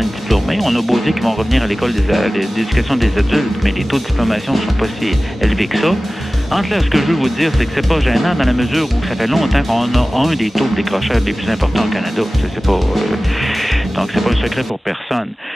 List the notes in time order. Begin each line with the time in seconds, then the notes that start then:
0.02 closed hi-hat
0.17 snare, closed hi-hat
0.30 kick, closed hi-hat, muted conga, low conga
0.47 closed hi-hat, muted conga
0.60 closed hi-hat, high conga
0.78 closed hi-hat
0.92 snare
1.07 muted conga, high conga
1.21 closed hi-hat
1.37 closed hi-hat, low conga
1.50 kick, closed hi-hat, muted conga
1.68 snare, closed hi-hat
1.79 open hi-hat, high conga
1.97 kick, closed hi-hat
2.10 snare, high conga
2.28 closed hi-hat
2.42 closed hi-hat
2.58 snare, closed hi-hat
2.72 kick, closed hi-hat, muted conga, low conga
2.90 closed hi-hat
3.02 kick, closed hi-hat, high conga
3.19 kick, snare, closed hi-hat
3.33 snare
3.48 closed hi-hat, high conga
3.62 kick, closed hi-hat
3.79 closed hi-hat, low conga
3.92 closed hi-hat, muted conga
4.08 kick, snare, closed hi-hat, muted conga
4.21 open hi-hat, high conga
4.39 closed hi-hat
4.51 snare, high conga
4.69 kick, closed hi-hat, muted conga
4.84 closed hi-hat
5.00 snare, closed hi-hat
5.12 kick, closed hi-hat, muted conga, low conga
5.42 kick, closed hi-hat, high conga
5.61 closed hi-hat
5.74 snare
5.90 closed hi-hat, muted conga, high conga
6.04 closed hi-hat
6.20 closed hi-hat, low conga
6.33 kick, closed hi-hat, muted conga
6.50 snare, closed hi-hat, muted conga
6.62 open hi-hat, high conga
6.80 kick, closed hi-hat
6.93 snare, high conga
7.10 snare, muted conga
7.24 closed hi-hat, high conga
7.40 snare, closed hi-hat
7.53 kick, closed hi-hat, low conga
7.71 closed hi-hat, muted conga
7.83 kick, closed hi-hat, high conga
8.01 kick, snare, closed hi-hat
8.15 snare
8.31 closed hi-hat, muted conga, high conga
8.44 kick, closed hi-hat
8.60 closed hi-hat, low conga
8.74 closed hi-hat
8.90 kick, snare, closed hi-hat, muted conga
9.03 open hi-hat, high conga
9.20 closed hi-hat
9.33 snare, muted conga, high conga
9.51 kick
9.65 closed hi-hat
9.81 snare, closed hi-hat
9.94 kick, closed hi-hat, low conga
10.12 closed hi-hat, muted conga
10.24 closed hi-hat, high conga
10.42 closed hi-hat
10.55 snare, muted conga
10.71 muted conga, high conga
10.85 closed hi-hat
11.01 closed hi-hat, low conga
11.14 kick, closed hi-hat
11.31 snare, closed hi-hat
11.43 open hi-hat, high conga
11.60 kick, closed hi-hat
11.73 snare, muted conga, high conga
11.91 snare, closed hi-hat, muted conga
12.05 closed hi-hat
12.21 snare, closed hi-hat
12.34 kick, closed hi-hat, muted conga, low conga
12.51 muted conga
12.64 kick, closed hi-hat, high conga
12.82 kick, snare, closed hi-hat
12.95 snare
13.11 closed hi-hat, high conga
13.24 kick, closed hi-hat
13.41 closed hi-hat, low conga
13.55 closed hi-hat
13.71 kick, closed hi-hat
13.84 open hi-hat, high conga
14.01 closed hi-hat
14.14 snare, muted conga, high conga
14.32 kick, muted conga
14.46 closed hi-hat
14.63 snare, closed hi-hat